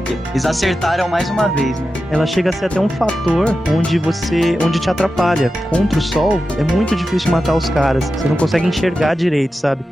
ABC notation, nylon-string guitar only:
X:1
M:4/4
L:1/8
Q:1/4=158
K:Cmix
V:1 name="Nylon-string guitar"
[F,B,CF]2 [F,B,CF] [B,CF] z2 [F,B,CF] [B,CF] | [C,E,B,CE]2 [E,B,CE] [E,B,CE] z2 [C,E,B,CE] [B,CE] | [C,E,A,CE]2 [E,A,CE] [E,A,CE] z2 [C,E,A,CE] [A,CE] | [D,A,DF]2 [D,A,DF] [A,DF] z2 [D,A,DF] [A,DF] |
[D,F,B,DG]2 [F,B,DG] [F,B,DG] z2 [D,F,B,DG] [B,DG] | [C,E,B,CE]2 [E,B,CE] [E,B,CE] z2 [C,E,B,CE] [B,CE] |]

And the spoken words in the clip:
Que eles acertaram mais uma vez, né? Ela chega a ser até um fator onde você, onde te atrapalha. Contra o sol, é muito difícil matar os caras. Você não consegue enxergar direito, sabe?